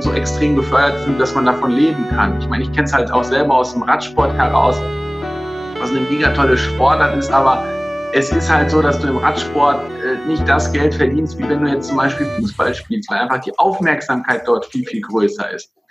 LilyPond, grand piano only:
<<
  \new Staff \with { instrumentName = "Grand piano" } { \time 4/4 \key d \lydian \tempo 4 = 58 <b d' fis'>4 <b d' e'>4 <b d' gis'>4 <b d' fis'>4 | <d' e' fis'>4 <d' e' fis'>4 <d' e' fis'>4 <d' e' fis'>4 | <b e' fis'>4 <b e' fis'>4 <b e' a'>4 <b e' a'>4 | }
  \new Staff \with { instrumentName = "Grand piano" } { \clef bass \time 4/4 \key d \lydian d4. r2 r8 | d4. r2 r8 | e4. r2 r8 | }
>>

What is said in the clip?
so extrem gefördert sind, dass man davon leben kann. Ich meine, ich kenne es halt auch selber aus dem Radsport heraus, was eine mega tolle Sportart ist, aber es ist halt so, dass du im Radsport äh, nicht das Geld verdienst, wie wenn du jetzt zum Beispiel Fußball spielst, weil einfach die Aufmerksamkeit dort viel, viel größer ist.